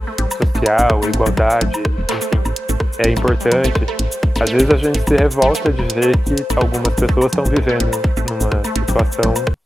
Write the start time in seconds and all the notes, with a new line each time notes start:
Already playing: C5
0.07 A3
0.18 A1 G3, closed hi-hat
0.31 low woodblock, shaker
0.42 kick
0.55 A1 A3, shaker
0.66 closed hi-hat, low woodblock
0.79 A1, shaker
0.90 kick, cross-stick
1.02 A3, low woodblock, shaker
1.14 A1 A3, closed hi-hat
1.26 A1 G3, low conga, shaker
1.37 kick, low woodblock
1.50 shaker
1.61 A1 A3, closed hi-hat, low conga
1.74 low woodblock, shaker
1.85 kick, cross-stick
1.98 E1
2.09 A3, closed hi-hat, low woodblock
2.21 A3, shaker
2.33 G3, kick
2.45 A1, low woodblock, shaker
2.56 closed hi-hat
2.69 A1 A3, shaker
2.80 kick, cross-stick, low woodblock
2.93 shaker
3.04 A1, closed hi-hat
3.17 A1 A3, low conga, low woodblock, shaker
3.28 A3, kick
3.40 G3, shaker
3.52 closed hi-hat, low conga, low woodblock
3.64 A1 A3, shaker
3.75 G3, kick, cross-stick
3.88 A3, low woodblock
3.99 A1, closed hi-hat
4.12 shaker
4.23 kick
4.36 A1 A3, low woodblock, shaker
4.47 A3, closed hi-hat
4.59 A1 G3, shaker
4.71 kick, cross-stick, low woodblock
4.83 shaker
4.94 A1 A3, closed hi-hat
5.07 A1, low conga, low woodblock, shaker
5.18 kick
5.31 shaker
5.42 A1 A3, closed hi-hat, low conga, low woodblock
5.55 A3, shaker
5.66 G3, kick, cross-stick
5.79 E1, low woodblock
5.90 closed hi-hat
6.02 A3, shaker
6.14 kick, low woodblock
6.26 A1, shaker
6.38 closed hi-hat
6.50 A1 A3, low woodblock, shaker
6.61 A3, kick, cross-stick
6.74 G3, shaker
6.85 A1, closed hi-hat, low woodblock
6.98 A1, low conga, shaker
7.09 A3, kick
7.21 low woodblock, shaker
7.33 closed hi-hat, low conga
7.45 A1, shaker
7.56 A3, kick, cross-stick, low woodblock
7.69 A3
7.80 A1 G3, closed hi-hat
7.93 low woodblock, shaker
8.04 kick
8.17 A1 A3, shaker
8.28 closed hi-hat, low woodblock
8.41 A1, shaker
8.52 kick, cross-stick
8.64 A3, low woodblock, shaker
8.76 A1 A3, closed hi-hat
8.88 A1 G3, low conga, shaker
8.99 kick, low woodblock
9.12 shaker
9.23 A1 A3, closed hi-hat, low conga
9.36 low woodblock, shaker
9.47 kick, cross-stick